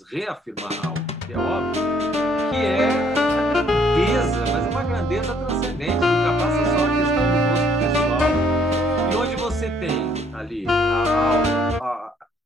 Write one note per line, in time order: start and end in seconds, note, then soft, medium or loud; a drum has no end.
0.57 snare medium
0.70 snare medium
0.83 high tom medium
0.95 high tom medium
1.08 mid tom medium
1.21 floor tom medium
1.34 2.33 F1 medium
1.34 3.69 A3 medium
1.34 1.94 A3 soft
1.34 1.94 C4 soft
1.34 1.94 D#4 soft
1.34 1.72 F4 medium
1.34 1.95 G4 soft
1.34 brush sweep soft
1.73 2.10 D#4 medium
1.73 snare soft
1.73 hi-hat pedal medium
1.99 snare soft
2.12 2.54 D4 medium
2.12 snare medium
2.12 hi-hat pedal medium
2.38 muted upright bass stroke soft
2.38 snare soft
2.51 3.25 F1 medium
2.51 2.77 C4 medium
2.51 brush sweep soft
2.77 2.89 A3 medium
2.77 2.89 C4 medium
2.77 3.13 C4 medium
2.77 2.89 D#4 medium
2.77 2.89 G4 medium
2.89 snare soft
2.89 hi-hat pedal soft
3.15 3.52 D4 medium
3.15 snare medium
3.15 ride medium
3.28 3.65 B1 medium
3.28 hi-hat pedal medium
3.54 3.60 F4 medium
3.54 snare soft
3.68 4.54 A#1 medium
3.68 4.84 A#3 medium
3.68 4.28 G#4 loud
3.68 brush sweep soft
4.06 4.30 G#3 medium
4.06 4.30 C4 medium
4.06 4.30 D4 medium
4.06 4.30 F4 medium
4.06 snare soft
4.06 hi-hat pedal soft
4.32 snare soft
4.45 4.69 G#3 soft
4.45 4.69 C4 soft
4.45 4.69 D4 medium
4.45 4.69 F4 medium
4.45 snare soft
4.45 hi-hat pedal soft
4.58 4.70 G#1 medium
4.70 4.83 G1 medium
4.70 snare soft
4.83 5.71 F1 medium
4.83 5.56 C4 medium
4.83 brush sweep soft
5.22 snare soft
5.22 hi-hat pedal soft
5.48 5.60 A3 medium
5.48 5.61 C4 medium
5.48 5.61 D#4 medium
5.48 5.61 G4 medium
5.48 snare soft
5.62 snare medium
5.62 hi-hat pedal medium
5.75 5.87 C2 medium
5.87 6.00 F2 medium
5.87 5.99 G#3 medium
5.87 5.99 C4 medium
5.87 6.00 D4 medium
5.87 6.00 F4 medium
5.87 snare soft
5.99 7.13 A#1 medium
5.99 8.33 D4 loud
5.99 6.42 F4 loud
5.99 brush sweep soft
6.38 6.80 D#4 medium
6.38 snare soft
6.38 hi-hat pedal soft
6.64 7.14 G#3 soft
6.64 7.14 C4 soft
6.64 7.14 D4 medium
6.64 7.15 F4 medium
6.64 snare soft
6.77 7.19 D4 medium
6.77 snare medium
6.77 hi-hat pedal soft
7.03 snare soft
7.17 8.29 A#1 medium
7.17 7.81 C4 medium
7.17 brush sweep soft
7.55 snare medium
7.55 hi-hat pedal soft
7.81 8.30 G#3 medium
7.81 8.31 C4 medium
7.81 8.31 D4 medium
7.81 8.31 F4 medium
7.81 snare soft
7.94 8.06 D4 medium
7.94 snare medium
7.94 hi-hat pedal medium
8.19 9.33 D#4 medium
8.19 kick medium
8.19 ride medium
8.31 9.32 F1 medium
8.31 8.56 A3 medium
8.31 9.49 C4 medium
8.31 8.56 C4 medium
8.31 8.57 D#4 medium
8.31 8.57 G4 medium
8.31 brush sweep soft
8.71 snare soft
8.71 hi-hat pedal soft
8.97 9.09 A3 medium
8.97 9.09 C4 medium
8.97 9.10 D#4 medium
8.97 9.10 F4 medium
8.97 snare soft
9.10 snare medium
9.10 hi-hat pedal soft
9.24 snare soft
9.36 9.49 C#2 medium
9.36 snare soft
9.49 10.49 D2 medium
9.49 10.18 A3 medium
9.49 brush sweep soft
9.88 10.11 A3 medium
9.88 10.11 C4 medium
9.88 10.12 D#4 medium
9.88 10.12 F#4 medium
9.88 snare soft
9.88 hi-hat pedal soft
10.15 snare soft
10.52 muted upright bass stroke soft
10.65 11.39 G1 medium
10.65 11.80 A#3 medium
10.65 11.08 F4 loud
10.65 brush sweep soft
11.04 11.47 D#4 medium
11.04 snare medium
11.04 hi-hat pedal soft
11.31 11.80 A#3 medium
11.31 11.80 D4 medium
11.31 11.80 F4 medium
11.31 11.80 A4 medium
11.31 snare soft
11.44 11.80 G2 medium
11.44 11.70 D4 medium
11.44 snare medium
11.44 hi-hat pedal medium
11.69 11.80 A#3 medium
11.69 kick soft
11.69 snare soft